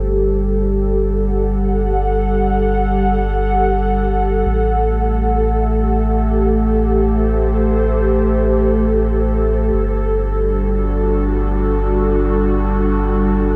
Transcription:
Already playing: sub bass G1, analog synth pad G3 G4 A4
1.02 analog synth pad F#5
4.46 sub bass A1, analog synth pad A3
5.23 analog synth pad G4
6.84 analog synth pad C5
9.74 sub bass G1, analog synth pad G3
9.92 analog synth pad D4
10.23 analog synth pad F#4

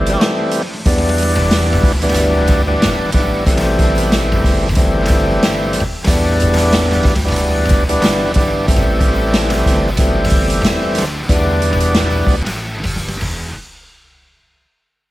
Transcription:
Already playing: analog synth bass G1, tonewheel organ E3 G3 A3 C4
0.06 closed hi-hat
0.21 snare, closed hi-hat
0.51 closed hi-hat
0.86 analog synth bass E2, tonewheel organ E3 G3 B3 D4, kick, closed hi-hat
1.18 closed hi-hat
1.51 snare, closed hi-hat
1.83 analog synth bass D2, kick, open hi-hat
2.02 tonewheel organ E3 G3 B3 D4, closed hi-hat
2.14 closed hi-hat
2.47 kick, closed hi-hat
2.67 tonewheel organ E3 G3 B3 D4
2.82 snare, closed hi-hat
3.12 analog synth bass B1, tonewheel organ E3 G3 B3 D4, kick, closed hi-hat
3.46 analog synth bass A1, tonewheel organ E3 G3 A3 C4, kick, closed hi-hat
3.79 kick, closed hi-hat
3.98 closed hi-hat
4.12 snare, closed hi-hat
4.44 analog synth bass G1, kick, snare, open hi-hat
4.75 tonewheel organ E3 G3 A3 C4, kick, closed hi-hat
5.08 kick, closed hi-hat
5.43 snare, closed hi-hat
5.73 closed hi-hat
6.07 analog synth bass E2, tonewheel organ E3 G3 B3 D4, kick, closed hi-hat
6.40 closed hi-hat
6.58 closed hi-hat
6.72 snare, closed hi-hat
7.05 analog synth bass D2, kick, open hi-hat
7.24 tonewheel organ E3 G3 B3 D4
7.36 closed hi-hat
7.69 kick, closed hi-hat
7.89 tonewheel organ E3 G3 B3 D4, closed hi-hat
8.03 snare, closed hi-hat
8.34 analog synth bass B1, tonewheel organ E3 G3 B3 D4, kick, closed hi-hat
8.67 analog synth bass A1, tonewheel organ E3 G3 A3 C4, kick, closed hi-hat
9.01 kick, closed hi-hat
9.33 snare, closed hi-hat
9.66 analog synth bass G1, kick, snare, closed hi-hat
9.97 tonewheel organ E3 G3 A3 C4, kick, closed hi-hat
10.30 kick, closed hi-hat
10.50 closed hi-hat
10.64 snare, closed hi-hat
10.95 closed hi-hat
11.29 analog synth bass E2, tonewheel organ E3 G3 B3 D4, kick, closed hi-hat
11.62 closed hi-hat
11.80 closed hi-hat
11.94 snare, closed hi-hat
12.27 analog synth bass D2, kick, open hi-hat

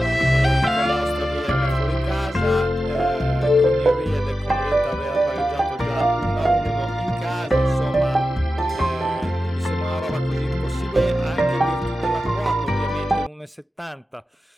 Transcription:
Already playing: upright bass A#1, steel-string acoustic guitar G2 E4 G4, tonewheel organ E4 G4 C5, pedal steel guitar C5 E5
0.01 fiddle E5
0.20 upright bass C2, steel-string acoustic guitar E3
0.42 steel-string acoustic guitar C4, fiddle G5
0.62 upright bass D2, steel-string acoustic guitar D3, tonewheel organ F4 A4 D5, pedal steel guitar C5 E5
0.67 fiddle F5
0.84 steel-string acoustic guitar F4, pedal steel guitar F5
0.89 pedal steel guitar D5, fiddle D5
1.06 steel-string acoustic guitar F3 D4
1.47 upright bass C2, steel-string acoustic guitar C3, tonewheel organ E4 G4 C5, pedal steel guitar D5 F5
1.71 steel-string acoustic guitar G4, pedal steel guitar C5 E5
1.91 steel-string acoustic guitar E3 D4
2.32 upright bass F1, steel-string acoustic guitar F2 A3 C4 A4, tonewheel organ F4 A4 C5, pedal steel guitar C5 F5
2.55 steel-string acoustic guitar C4
2.77 steel-string acoustic guitar F3
2.95 upright piano E5
3.00 upright piano F5
3.20 upright bass C2, steel-string acoustic guitar C3
3.41 steel-string acoustic guitar A4, upright piano D5
3.63 steel-string acoustic guitar F3, upright piano C5
3.86 steel-string acoustic guitar C4, upright piano B4
4.06 upright bass G1, steel-string acoustic guitar G2 B3 D4 G4, tonewheel organ G4 B4 D5
4.29 steel-string acoustic guitar D4
4.49 steel-string acoustic guitar G3, pedal steel guitar C5 D5, upright piano G5
4.70 pedal steel guitar B4, upright piano D5
4.92 upright bass D2, steel-string acoustic guitar D3
5.15 steel-string acoustic guitar G4, upright piano D5
5.35 steel-string acoustic guitar G3, upright piano F5
5.58 steel-string acoustic guitar D4, upright piano G5
5.78 upright bass A#1, steel-string acoustic guitar A#2 A#3 D4 F4, tonewheel organ F4 A#4 D5, pedal steel guitar A#4 D5
5.96 upright piano E5
6.01 steel-string acoustic guitar D4, upright piano F5
6.22 upright bass G1, steel-string acoustic guitar F3
6.41 upright piano E5
6.45 upright piano F5
6.65 upright bass A1, steel-string acoustic guitar F2
6.88 steel-string acoustic guitar F4
7.08 upright bass A#1, steel-string acoustic guitar F3
7.30 steel-string acoustic guitar D4
7.50 upright bass C2, steel-string acoustic guitar C3 C4 E4 G4, tonewheel organ E4 G4 C5, pedal steel guitar G4 D5, upright piano C5
7.73 steel-string acoustic guitar E4, pedal steel guitar C5
7.94 upright bass C2, steel-string acoustic guitar E3, upright piano D5
8.15 upright piano G5
8.36 upright bass D2, steel-string acoustic guitar G2
8.58 steel-string acoustic guitar F4, upright piano A5
8.69 steel-string acoustic guitar G4
8.79 upright bass E2, steel-string acoustic guitar E3, upright piano C6
9.01 steel-string acoustic guitar E4, upright piano A5
9.22 upright bass F2, steel-string acoustic guitar F2 A3 C4 G4, tonewheel organ F4 A4 C5
9.45 steel-string acoustic guitar C4
9.65 steel-string acoustic guitar F3, pedal steel guitar A4 C5
10.09 upright bass C2, steel-string acoustic guitar C3
10.31 steel-string acoustic guitar G4
10.52 steel-string acoustic guitar F3
10.74 steel-string acoustic guitar C4
10.94 upright bass A#1, steel-string acoustic guitar A#2 C4 D4 F4, tonewheel organ F4 A#4 D5, upright piano C5
11.19 steel-string acoustic guitar D4
11.38 upright bass C2, steel-string acoustic guitar F3, pedal steel guitar A#4 C5, upright piano D5
11.61 upright piano G5
11.65 pedal steel guitar D5
11.82 upright bass A#1, steel-string acoustic guitar F2
12.03 steel-string acoustic guitar F4, upright piano A5
12.23 upright bass A1, steel-string acoustic guitar F3, upright piano C6
12.46 steel-string acoustic guitar D4, upright piano B5
12.66 upright bass G1, steel-string acoustic guitar G2 B3 D4 G4, tonewheel organ G4 B4 D5, pedal steel guitar A#4 D5
12.88 steel-string acoustic guitar D4, pedal steel guitar B4
13.10 steel-string acoustic guitar G3, upright piano G5

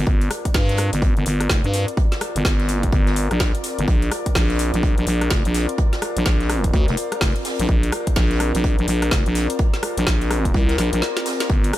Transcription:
Already playing: analog synth pad C4 F4 A#4 D5
0.07 fm bass G1, kick, closed hi-hat
0.21 closed hi-hat
0.31 cross-stick, closed hi-hat, open hi-hat
0.45 kick, closed hi-hat
0.54 fm bass G2, kick, snare, open hi-hat
0.69 snare, closed hi-hat
0.77 cross-stick, closed hi-hat, open hi-hat
0.93 fm bass G1, closed hi-hat
1.02 kick, closed hi-hat
1.17 fm bass G1, closed hi-hat
1.26 fm bass G1, closed hi-hat, open hi-hat
1.40 cross-stick, closed hi-hat
1.49 fm bass F1, kick, snare, closed hi-hat
1.64 fm bass G2, closed hi-hat
1.73 snare, closed hi-hat, open hi-hat
1.88 closed hi-hat
1.97 kick, closed hi-hat
2.12 snare, closed hi-hat
2.21 cross-stick, closed hi-hat, open hi-hat
2.36 fm bass G1, closed hi-hat
2.45 fm bass G1, kick, snare, closed hi-hat
2.59 snare, closed hi-hat
2.69 closed hi-hat, open hi-hat
2.83 kick, closed hi-hat
2.92 fm bass G1, kick, closed hi-hat
3.07 snare, closed hi-hat
3.16 closed hi-hat, open hi-hat
3.31 fm bass A#1, cross-stick, closed hi-hat
3.40 kick, snare, closed hi-hat
3.55 closed hi-hat
3.63 snare, closed hi-hat, open hi-hat
3.79 fm bass G1, closed hi-hat
3.88 fm bass A#1, kick, closed hi-hat
4.02 closed hi-hat
4.11 cross-stick, closed hi-hat, open hi-hat
4.26 kick, closed hi-hat
4.35 fm bass A#1, kick, snare, open hi-hat
4.50 snare, closed hi-hat
4.59 closed hi-hat, open hi-hat
4.74 fm bass A#1, closed hi-hat
4.83 kick, closed hi-hat
4.98 fm bass A#1, closed hi-hat
5.07 fm bass A#1, closed hi-hat, open hi-hat
5.21 cross-stick, closed hi-hat
5.30 fm bass F1, kick, snare, closed hi-hat
5.45 fm bass A#1, closed hi-hat
5.54 snare, closed hi-hat, open hi-hat
5.69 closed hi-hat
5.78 kick, closed hi-hat
5.92 snare, closed hi-hat
6.02 cross-stick, closed hi-hat, open hi-hat
6.17 fm bass A#1, closed hi-hat
6.26 fm bass A#1, kick, snare, closed hi-hat
6.40 snare, closed hi-hat
6.50 cross-stick, closed hi-hat, open hi-hat
6.64 kick, closed hi-hat
6.73 fm bass D2, kick, closed hi-hat
6.87 fm bass F1, snare, closed hi-hat
6.97 closed hi-hat, open hi-hat
7.12 cross-stick, closed hi-hat
7.21 fm bass F1, kick, snare, open hi-hat
7.36 closed hi-hat
7.45 snare, open hi-hat
7.59 fm bass A#1, closed hi-hat
7.68 fm bass A#1, kick, closed hi-hat
7.83 closed hi-hat
7.92 cross-stick, closed hi-hat, open hi-hat
8.07 kick, closed hi-hat
8.16 fm bass A#1, kick, snare, open hi-hat
8.31 snare, closed hi-hat
8.40 cross-stick, closed hi-hat, open hi-hat
8.55 fm bass A#1, closed hi-hat
8.64 kick, closed hi-hat
8.78 fm bass A#1, closed hi-hat
8.88 fm bass A#1, closed hi-hat, open hi-hat
9.02 cross-stick, closed hi-hat
9.11 fm bass F1, kick, snare, closed hi-hat
9.26 fm bass A#1, closed hi-hat
9.35 snare, closed hi-hat, open hi-hat
9.50 closed hi-hat
9.59 kick, closed hi-hat
9.73 snare, closed hi-hat
9.83 cross-stick, closed hi-hat, open hi-hat
9.97 fm bass A#1, closed hi-hat
10.07 fm bass A#1, kick, snare, closed hi-hat
10.21 snare, closed hi-hat
10.31 cross-stick, closed hi-hat, open hi-hat
10.45 kick, closed hi-hat
10.54 fm bass C2, kick, closed hi-hat
10.69 snare, closed hi-hat
10.78 fm bass A#1, snare, closed hi-hat, open hi-hat
10.93 fm bass A#1, closed hi-hat
11.02 snare, closed hi-hat
11.17 snare, closed hi-hat
11.26 snare, open hi-hat
11.40 snare, closed hi-hat
11.50 fm bass G1, kick, closed hi-hat
11.63 closed hi-hat
11.73 cross-stick, closed hi-hat, open hi-hat

